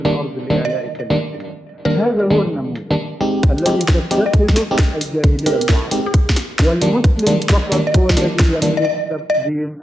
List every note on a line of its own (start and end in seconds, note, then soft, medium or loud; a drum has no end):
0.05 0.14 D#3 loud
0.05 0.14 G3 medium
0.05 0.14 A#3 medium
0.05 0.14 D4 loud
0.05 open hi-hat loud
0.50 0.59 D#3 medium
0.50 0.59 G3 medium
0.50 0.59 A#3 medium
0.50 0.59 D4 medium
0.50 open hi-hat medium
0.65 0.79 D#5 medium
0.95 open hi-hat loud
1.10 1.17 D#3 medium
1.10 1.17 G3 medium
1.10 1.17 A#3 medium
1.10 1.17 D4 loud
1.40 open hi-hat medium
1.85 1.94 D#3 medium
1.85 1.94 G3 medium
1.85 1.94 A#3 medium
1.85 1.94 D4 medium
1.85 2.06 A#4 medium
1.85 open hi-hat medium
2.30 2.39 D#3 medium
2.30 2.39 G3 medium
2.30 2.39 A#3 medium
2.30 2.39 D4 medium
2.30 open hi-hat medium
2.75 open hi-hat loud
2.90 2.95 D#3 medium
2.90 2.95 G3 medium
2.90 2.95 A#3 medium
2.90 2.95 D4 loud
3.21 3.64 G#3 medium
3.21 3.64 C4 medium
3.21 3.64 D#4 medium
3.21 3.64 G4 medium
3.21 open hi-hat medium
3.43 kick loud
3.43 closed hi-hat medium
3.58 closed hi-hat soft
3.66 3.74 G#3 loud
3.66 3.74 C4 medium
3.66 3.74 D#4 medium
3.66 3.74 G4 loud
3.66 open hi-hat loud
3.81 closed hi-hat medium
3.88 kick loud
3.88 snare loud
3.88 closed hi-hat medium
4.11 4.20 G#3 medium
4.11 4.20 C4 medium
4.11 4.20 D#4 medium
4.11 4.20 G4 loud
4.11 snare soft
4.11 open hi-hat medium
4.26 4.40 D#5 medium
4.33 kick loud
4.33 closed hi-hat medium
4.48 kick medium
4.48 snare medium
4.56 snare medium
4.56 open hi-hat loud
4.71 4.78 G#3 medium
4.71 4.78 C4 medium
4.71 4.78 D#4 medium
4.71 4.78 G4 loud
4.79 kick loud
4.79 snare loud
4.79 closed hi-hat medium
5.01 open hi-hat medium
5.24 kick loud
5.24 closed hi-hat medium
5.39 closed hi-hat soft
5.46 5.55 G#3 medium
5.46 5.55 C4 medium
5.46 5.55 D#4 medium
5.46 5.55 G4 medium
5.46 5.67 A#4 medium
5.46 open hi-hat loud
5.61 closed hi-hat medium
5.69 5.87 A#4 medium
5.69 kick loud
5.69 snare loud
5.69 closed hi-hat medium
5.91 6.00 G#3 medium
5.91 6.00 C4 medium
5.91 6.00 D#4 medium
5.91 6.00 G4 medium
5.91 open hi-hat medium
6.06 6.36 G#4 medium
6.14 kick loud
6.14 closed hi-hat medium
6.29 kick medium
6.29 snare medium
6.36 snare medium
6.36 open hi-hat loud
6.59 kick loud
6.59 snare loud
6.59 closed hi-hat medium
6.82 6.90 D#3 medium
6.82 6.90 G3 medium
6.82 6.90 A#3 medium
6.82 6.90 D4 loud
6.82 open hi-hat medium
7.04 kick loud
7.04 closed hi-hat medium
7.19 closed hi-hat soft
7.27 7.35 D#3 medium
7.27 7.35 G3 medium
7.27 7.35 A#3 medium
7.27 7.35 D4 loud
7.27 open hi-hat loud
7.42 closed hi-hat medium
7.49 kick loud
7.49 snare loud
7.49 closed hi-hat medium
7.72 7.81 D#3 medium
7.72 7.81 G3 medium
7.72 7.81 A#3 medium
7.72 7.81 D4 medium
7.72 snare soft
7.72 open hi-hat medium
7.87 7.93 D#5 medium
7.94 kick loud
7.94 closed hi-hat medium
8.09 kick medium
8.09 snare medium
8.17 8.26 D#3 loud
8.17 8.26 G3 medium
8.17 8.26 A#3 medium
8.17 8.26 D4 loud
8.17 snare medium
8.17 open hi-hat loud
8.39 kick loud
8.39 snare loud
8.39 closed hi-hat medium
8.62 8.71 D#3 medium
8.62 8.71 G3 medium
8.62 8.71 A#3 medium
8.62 8.71 D4 medium
8.62 open hi-hat medium
8.77 8.83 D#5 medium
8.85 9.03 D#5 medium
9.30 9.48 D#5 medium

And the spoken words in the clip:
الأرض لإعلاء كلمة الله. هذا هو النموذج الذي تفتقده الجاهلية المعاصرة والمسلم فقط هو الذي يملك تقديم